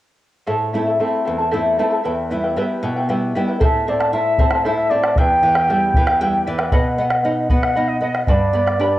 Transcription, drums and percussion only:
0, 0, Header, 1, 2, 480
1, 0, Start_track
1, 0, Tempo, 519931
1, 441, Time_signature, 6, 3, 24, 8
1, 8293, End_track
2, 0, Start_track
2, 0, Title_t, "Bombo"
2, 3332, Note_on_c, 9, 43, 67
2, 3424, Note_off_c, 9, 43, 0
2, 3697, Note_on_c, 9, 37, 47
2, 3790, Note_off_c, 9, 37, 0
2, 3819, Note_on_c, 9, 37, 21
2, 3911, Note_off_c, 9, 37, 0
2, 4047, Note_on_c, 9, 43, 65
2, 4140, Note_off_c, 9, 43, 0
2, 4161, Note_on_c, 9, 37, 48
2, 4254, Note_off_c, 9, 37, 0
2, 4410, Note_on_c, 9, 37, 20
2, 4503, Note_off_c, 9, 37, 0
2, 4649, Note_on_c, 9, 37, 51
2, 4742, Note_off_c, 9, 37, 0
2, 4763, Note_on_c, 9, 43, 70
2, 4855, Note_off_c, 9, 43, 0
2, 5127, Note_on_c, 9, 37, 54
2, 5219, Note_off_c, 9, 37, 0
2, 5246, Note_on_c, 9, 37, 21
2, 5338, Note_off_c, 9, 37, 0
2, 5482, Note_on_c, 9, 43, 67
2, 5575, Note_off_c, 9, 43, 0
2, 5604, Note_on_c, 9, 37, 51
2, 5696, Note_off_c, 9, 37, 0
2, 5848, Note_on_c, 9, 37, 20
2, 5940, Note_off_c, 9, 37, 0
2, 6081, Note_on_c, 9, 37, 53
2, 6173, Note_off_c, 9, 37, 0
2, 6200, Note_on_c, 9, 43, 67
2, 6293, Note_off_c, 9, 43, 0
2, 6558, Note_on_c, 9, 37, 48
2, 6650, Note_off_c, 9, 37, 0
2, 6683, Note_on_c, 9, 37, 21
2, 6776, Note_off_c, 9, 37, 0
2, 6919, Note_on_c, 9, 43, 63
2, 7012, Note_off_c, 9, 43, 0
2, 7046, Note_on_c, 9, 37, 50
2, 7138, Note_off_c, 9, 37, 0
2, 7285, Note_on_c, 9, 37, 18
2, 7378, Note_off_c, 9, 37, 0
2, 7523, Note_on_c, 9, 37, 48
2, 7615, Note_off_c, 9, 37, 0
2, 7639, Note_on_c, 9, 37, 20
2, 7639, Note_on_c, 9, 43, 62
2, 7731, Note_off_c, 9, 37, 0
2, 7731, Note_off_c, 9, 43, 0
2, 7889, Note_on_c, 9, 37, 19
2, 7981, Note_off_c, 9, 37, 0
2, 8011, Note_on_c, 9, 37, 45
2, 8103, Note_off_c, 9, 37, 0
2, 8133, Note_on_c, 9, 37, 20
2, 8226, Note_off_c, 9, 37, 0
2, 8293, End_track
0, 0, End_of_file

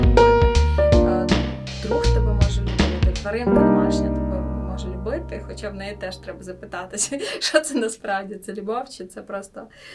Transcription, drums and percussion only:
0, 0, Header, 1, 2, 480
1, 0, Start_track
1, 0, Key_signature, -3, "minor"
1, 0, Tempo, 750000
1, 346, Time_signature, 4, 2, 24, 8
1, 5135, End_track
2, 0, Start_track
2, 0, Title_t, "Drums"
2, 20, Note_on_c, 9, 36, 89
2, 84, Note_off_c, 9, 36, 0
2, 110, Note_on_c, 9, 42, 65
2, 174, Note_off_c, 9, 42, 0
2, 267, Note_on_c, 9, 36, 73
2, 331, Note_off_c, 9, 36, 0
2, 352, Note_on_c, 9, 42, 82
2, 416, Note_off_c, 9, 42, 0
2, 591, Note_on_c, 9, 36, 85
2, 594, Note_on_c, 9, 42, 52
2, 655, Note_off_c, 9, 36, 0
2, 658, Note_off_c, 9, 42, 0
2, 824, Note_on_c, 9, 42, 72
2, 841, Note_on_c, 9, 38, 93
2, 888, Note_off_c, 9, 42, 0
2, 905, Note_off_c, 9, 38, 0
2, 1068, Note_on_c, 9, 46, 46
2, 1132, Note_off_c, 9, 46, 0
2, 1306, Note_on_c, 9, 42, 95
2, 1370, Note_off_c, 9, 42, 0
2, 1545, Note_on_c, 9, 36, 77
2, 1550, Note_on_c, 9, 42, 54
2, 1609, Note_off_c, 9, 36, 0
2, 1614, Note_off_c, 9, 42, 0
2, 1708, Note_on_c, 9, 38, 33
2, 1772, Note_off_c, 9, 38, 0
2, 1783, Note_on_c, 9, 42, 72
2, 1789, Note_on_c, 9, 38, 92
2, 1847, Note_off_c, 9, 42, 0
2, 1853, Note_off_c, 9, 38, 0
2, 1937, Note_on_c, 9, 36, 75
2, 2001, Note_off_c, 9, 36, 0
2, 2020, Note_on_c, 9, 42, 57
2, 2084, Note_off_c, 9, 42, 0
2, 5135, End_track
0, 0, End_of_file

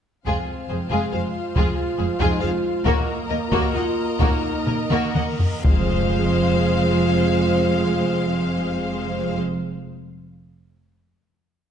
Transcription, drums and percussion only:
0, 0, Header, 1, 2, 480
1, 0, Start_track
1, 0, Tempo, 432900
1, 294, Time_signature, 3, 2, 24, 8
1, 3655, Tempo, 456274
1, 5095, Tempo, 489396
1, 6055, Tempo, 508044
1, 11783, End_track
2, 0, Start_track
2, 0, Title_t, "Taiko and cinematic ensemble drums"
2, 301, Note_on_c, 9, 41, 47
2, 411, Note_off_c, 9, 41, 0
2, 1728, Note_on_c, 9, 41, 68
2, 1839, Note_off_c, 9, 41, 0
2, 2441, Note_on_c, 9, 41, 67
2, 2552, Note_off_c, 9, 41, 0
2, 3164, Note_on_c, 9, 41, 81
2, 3275, Note_off_c, 9, 41, 0
2, 3892, Note_on_c, 9, 41, 78
2, 3997, Note_off_c, 9, 41, 0
2, 4609, Note_on_c, 9, 41, 89
2, 4714, Note_off_c, 9, 41, 0
2, 5098, Note_on_c, 9, 45, 49
2, 5197, Note_off_c, 9, 45, 0
2, 5333, Note_on_c, 9, 47, 73
2, 5432, Note_off_c, 9, 47, 0
2, 5571, Note_on_c, 9, 47, 80
2, 5669, Note_off_c, 9, 47, 0
2, 5810, Note_on_c, 9, 43, 94
2, 5908, Note_off_c, 9, 43, 0
2, 6057, Note_on_c, 9, 41, 93
2, 6152, Note_off_c, 9, 41, 0
2, 11783, End_track
0, 0, End_of_file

